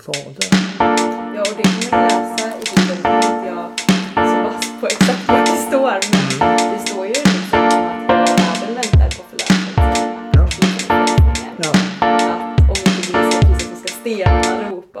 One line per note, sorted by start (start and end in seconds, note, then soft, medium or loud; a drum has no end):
0.14 closed hi-hat soft
0.41 closed hi-hat medium
0.52 snare loud
0.80 1.03 A#3 medium
0.80 1.03 D4 medium
0.80 1.03 F4 medium
0.80 1.03 A4 medium
0.97 closed hi-hat medium
1.45 closed hi-hat medium
1.64 snare loud
1.81 closed hi-hat soft
1.92 2.15 A#3 medium
1.92 2.15 D4 medium
1.92 2.15 F4 medium
1.92 2.15 A4 medium
2.10 closed hi-hat medium
2.38 closed hi-hat soft
2.66 closed hi-hat medium
2.77 snare loud
3.05 3.27 A#3 medium
3.05 3.27 D4 medium
3.05 3.27 F4 medium
3.05 3.27 A4 loud
3.22 closed hi-hat medium
3.78 closed hi-hat medium
3.89 snare loud
4.17 4.39 A#3 medium
4.17 4.39 D4 medium
4.17 4.39 F4 medium
4.17 4.39 A4 medium
4.62 closed hi-hat soft
4.90 closed hi-hat medium
5.01 snare loud
5.29 5.51 A#3 medium
5.29 5.51 D4 medium
5.29 5.51 F4 medium
5.29 5.51 A4 loud
5.46 closed hi-hat medium
6.02 closed hi-hat medium
6.13 snare loud
6.30 closed hi-hat soft
6.41 6.64 A#3 medium
6.41 6.64 D4 medium
6.41 6.64 F4 medium
6.41 6.64 A4 medium
6.58 closed hi-hat medium
6.86 closed hi-hat soft
7.15 closed hi-hat medium
7.25 snare loud
7.53 7.76 A#3 medium
7.53 7.76 D4 medium
7.53 7.76 F4 medium
7.53 7.76 A4 loud
7.71 closed hi-hat medium
8.09 8.32 A#3 medium
8.09 8.32 D4 medium
8.09 8.32 F4 medium
8.09 8.32 C5 medium
8.27 closed hi-hat medium
8.38 snare loud
8.55 closed hi-hat soft
8.83 closed hi-hat medium
8.93 kick loud
9.11 closed hi-hat soft
9.39 closed hi-hat medium
9.41 closed hi-hat soft
9.46 snare loud
9.46 closed hi-hat soft
9.78 10.00 A#3 medium
9.78 10.00 D4 medium
9.78 10.00 F4 medium
9.78 10.00 A4 loud
9.78 kick medium
9.95 closed hi-hat medium
10.34 kick loud
10.51 closed hi-hat medium
10.62 snare loud
10.79 closed hi-hat soft
10.90 11.12 A#3 medium
10.90 11.12 D4 medium
10.90 11.12 F4 medium
10.90 11.12 A4 medium
11.07 closed hi-hat medium
11.18 kick loud
11.35 closed hi-hat soft
11.63 closed hi-hat medium
11.74 snare loud
12.02 12.24 A#3 medium
12.02 12.24 D4 medium
12.02 12.24 F4 medium
12.02 12.24 A4 loud
12.19 closed hi-hat medium
12.58 kick medium
12.75 closed hi-hat medium
12.86 snare loud
13.03 closed hi-hat soft
13.14 13.37 A#3 medium
13.14 13.37 D4 medium
13.14 13.37 F4 medium
13.14 13.37 A4 medium
13.31 closed hi-hat medium
13.42 kick loud
13.59 closed hi-hat soft
13.87 closed hi-hat medium
14.26 14.49 A#3 medium
14.26 14.49 D4 medium
14.26 14.49 F4 medium
14.26 14.49 A4 loud
14.26 kick medium
14.43 closed hi-hat medium